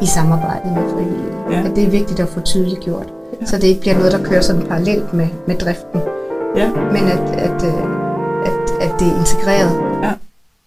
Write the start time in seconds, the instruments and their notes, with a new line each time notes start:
Already playing: upright piano D3 G3 A3 C4 F4 D5 F5
0.07 upright piano G5
0.41 upright piano G5
0.74 upright piano E3 G3 A3 A5
0.78 upright piano C4 E4
1.44 upright piano E3 G3 A3
1.48 upright piano C4 E4
3.91 upright piano D3 G3 A#3
3.95 upright piano C4 E4
4.26 upright piano D3 G3 A#3
4.30 upright piano C4 E4
5.93 upright piano A4 D5
6.06 upright piano G4 C5
6.30 upright piano E4 A#4
6.40 upright piano E4 A4
6.63 upright piano D4 G4
6.75 upright piano D3 G3 A3
6.79 upright piano A#3 F4
6.95 upright piano D3 G3 A3
7.00 upright piano A#3 F4
7.47 flugelhorn F4
7.77 upright piano D3 F3 G3
7.82 upright piano A#3 F4
8.18 flugelhorn A#4
8.89 flugelhorn A4
9.55 upright piano D3 G3 A#3
9.60 upright piano C4 E4, flugelhorn A#4
9.79 upright piano D3 G3 A#3
9.83 upright piano C4 E4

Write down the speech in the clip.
i samarbejdet med frivillige. Ja. At det er vigtigt at få tydeligt gjort, Ja. så det ikke bliver noget, der kører sådan parallelt med, med driften, Ja. men at, at, øh, at, at det er integreret. Ja,